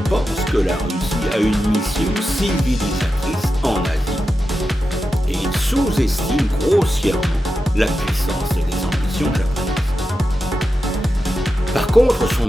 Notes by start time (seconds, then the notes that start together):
0.05 F#3 C#4 A4, kick, closed hi-hat, ride
0.16 F#1, snare, closed hi-hat
0.26 F#1 E3, closed hi-hat, open hi-hat
0.37 F#1 F#3 C#4 F#4 A4, closed hi-hat
0.48 F#3, kick, snare, clap, closed hi-hat, ride
0.58 F#1, snare, closed hi-hat
0.69 F#1 F#3 C#4 A4, closed hi-hat, open hi-hat
0.80 F#1 G#3, closed hi-hat
0.89 F#3, closed hi-hat, ride
1.00 E1, snare, closed hi-hat
1.10 E1 E3 F#3 C#4 A4, snare, closed hi-hat, open hi-hat
1.22 E1 F#4, snare, closed hi-hat
1.32 F#3, snare, clap, closed hi-hat, ride
1.43 F#1 F#3 C#4 A4, closed hi-hat
1.53 F#1, clap, closed hi-hat, open hi-hat
1.64 F#1 G#3, closed hi-hat
1.74 F#3 C#4 A4, closed hi-hat, ride, reverse cymbal
1.85 F#1, closed hi-hat
1.95 F#1 F#3 G#3 C#4 A4, snare, closed hi-hat, open hi-hat
2.07 F#1 F#3, closed hi-hat
2.17 F#3 A3 C#4 A4, clap, closed hi-hat, ride
2.27 F#1 C#4, snare, closed hi-hat
2.38 F#1 F#3, closed hi-hat, open hi-hat
2.49 F#1 F#3 C#4 A4, snare, closed hi-hat
2.59 F#3, kick, closed hi-hat, crash, ride
2.70 F#1, closed hi-hat
2.80 F#1 E3 F#3 C#4 A4, closed hi-hat, open hi-hat
2.91 F#1 F#4, snare, closed hi-hat
3.01 kick, snare, clap, closed hi-hat, ride
3.12 F#1 F#3 C#4 A4, closed hi-hat
3.23 F#1 F#3, closed hi-hat, open hi-hat
3.33 F#2 G#3, closed hi-hat
3.43 F#3 C#4 A4, kick, closed hi-hat, ride
3.54 F#1, snare, closed hi-hat
3.65 F#1 E3, closed hi-hat, open hi-hat
3.76 F#1 F#3 C#4 F#4 A4, closed hi-hat
3.86 kick, snare, clap, closed hi-hat, ride
3.97 F#1, snare, closed hi-hat
4.07 F#1 F#3 C#4 A4, closed hi-hat, open hi-hat
4.18 F#1 G#3, closed hi-hat
4.27 F#3, kick, closed hi-hat, ride
4.39 E1, snare, closed hi-hat
4.49 E1 E3 F#3 C#4 A4, snare, closed hi-hat, open hi-hat
4.60 E1 F#4, snare, closed hi-hat
4.70 kick, snare, clap, closed hi-hat, ride
4.81 F#1 F#3 C#4 A4, closed hi-hat
4.92 F#1 F#3, clap, closed hi-hat, open hi-hat
5.02 F#1 G#3, closed hi-hat
5.12 F#3 C#4 A4, kick, closed hi-hat, ride
5.24 F#1, closed hi-hat
5.34 F#1 E3, open hi-hat
5.44 F#1 F#3 C#4 F#4 A4, closed hi-hat
5.54 kick, snare, clap, closed hi-hat, ride
5.66 F#1, closed hi-hat
5.76 F#1 F#3 C#4 A4, closed hi-hat, open hi-hat
5.87 F#1 G#3, closed hi-hat
5.97 F#3, kick, closed hi-hat, ride
6.08 F#1, closed hi-hat
6.18 F#1 E3 F#3 C#4 A4, closed hi-hat, open hi-hat
6.29 F#1 F#4, snare, closed hi-hat
6.39 kick, snare, clap, closed hi-hat, ride
6.50 F#1 F#3 C#4 A4, closed hi-hat
6.61 F#1 F#3, closed hi-hat, open hi-hat
6.71 F#2 G#3, closed hi-hat
6.82 F#3 C#4 A4, kick, closed hi-hat, ride
6.92 F#1, snare, closed hi-hat
7.03 F#1 E3, closed hi-hat, open hi-hat
7.14 F#1 F#3 C#4 F#4 A4, closed hi-hat
7.24 kick, snare, clap, closed hi-hat, ride
7.35 F#1, snare, closed hi-hat
7.45 F#1 F#3 C#4 A4, closed hi-hat, open hi-hat
7.56 F#1 G#3, closed hi-hat
7.66 F#3, kick, closed hi-hat, ride
7.77 E1, snare, closed hi-hat
7.87 E1 E3 F#3 C#4 A4, snare, closed hi-hat, open hi-hat
7.98 E1 F#4, snare, closed hi-hat
8.08 kick, snare, clap, closed hi-hat, ride
8.19 F#1 F#3 C#4 A4, closed hi-hat
8.30 F#1 F#3, clap, closed hi-hat, open hi-hat
8.40 F#1 G#3, closed hi-hat
8.51 F#3 C#4 A4, kick, closed hi-hat, ride
8.61 F#1, closed hi-hat
8.72 F#1 F#3 C#4 A4, open hi-hat
8.83 F#1 F#3, closed hi-hat
8.93 F#3 C#4 A4, kick, snare, clap, closed hi-hat, ride
9.03 G#1 F#3, closed hi-hat
9.14 G#1 F#3, closed hi-hat, open hi-hat
9.25 G#1 F#3 A3 C#4 A4, closed hi-hat
9.35 F#3, kick, closed hi-hat, ride
9.46 F#1, closed hi-hat
9.56 F#1 F#3 C#4 A4, closed hi-hat, open hi-hat
9.67 F#1 F#4, snare, closed hi-hat
9.77 kick, snare, clap, closed hi-hat, ride
9.88 F#1 F#3 C#4 A4, closed hi-hat
9.98 F#1 F#3, closed hi-hat, open hi-hat
10.09 F#2 G#3, closed hi-hat
10.20 F#3 C#4 A4, kick, closed hi-hat, ride
10.30 F#1, snare, closed hi-hat
10.41 F#1 F#3, closed hi-hat, open hi-hat
10.52 F#1 F#3 C#4 F#4 A4, closed hi-hat
10.61 kick, snare, clap, closed hi-hat, ride
10.73 F#1, snare, closed hi-hat
10.83 F#1 F#3 C#4 A4, closed hi-hat, open hi-hat
10.94 F#1 G#3, closed hi-hat
11.04 F#3, kick, closed hi-hat, ride
11.15 E1, snare, closed hi-hat
11.25 E1 F#3 C#4 A4, snare, closed hi-hat, open hi-hat
11.36 E1 F#4, snare, closed hi-hat
11.46 kick, snare, clap, closed hi-hat, ride
11.57 F#1 F#3 C#4 A4, closed hi-hat
11.67 F#1 F#3, clap, closed hi-hat, open hi-hat
11.78 F#1 G#3, closed hi-hat
11.89 F#3 C#4 A4, kick, closed hi-hat, ride
11.99 F#1, closed hi-hat
12.10 F#1 F#3, open hi-hat
12.21 F#1 F#3 C#4 F#4 A4, closed hi-hat
12.31 kick, snare, clap, closed hi-hat, ride
12.42 F#1, closed hi-hat